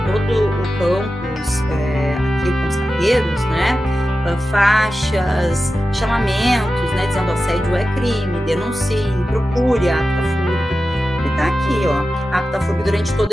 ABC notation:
X:1
M:4/4
L:1/16
Q:1/4=127
K:Clyd
V:1 name="Trumpet"
G4 z12 | G8 B4 A4 | G4 z12 | G8 B4 A4 |
G4 z12 | G8 B6 c2- | c12 z4 |]
V:2 name="Clean electric guitar" clef=bass
[G,,G,B,D]2 G,2 A, B, G,2 B,2 C D G,2 C,2 | C,2 G,2 C2 G,2 C2 D2 G,2 C2 | C,2 G,2 C2 G,2 C2 D2 G,2 C2 | G,,2 G,2 B,2 G,2 B,2 D2 G,2 B,2 |
G,,2 G,2 B,2 G,2 B,2 D2 G,2 C,2 | C,2 G,2 C2 G,2 C2 E2 G,2 C2 | C,2 G,2 C2 G,2 C2 E2 G,2 C2 |]
V:3 name="Fingered electric bass" clef=bass
G,,,8- G,,,2 B,,,2 B,,,2 C,,2- | C,,2 C,,2 C,,2 D,,4 D,,2 B,,,2 C,,2 | C,,8- C,,2 D,,2 D,,2 F,,,2 | G,,,2 G,,,2 B,,,2 B,,,4 G,,,2 A,,,2 G,,,2 |
G,,,8- G,,,2 G,,,2 B,,,2 C,,2- | C,,2 C,,2 C,,2 E,,4 E,,2 C,,2 D,,2 | C,,8- C,,2 E,,2 E,,2 G,,,2 |]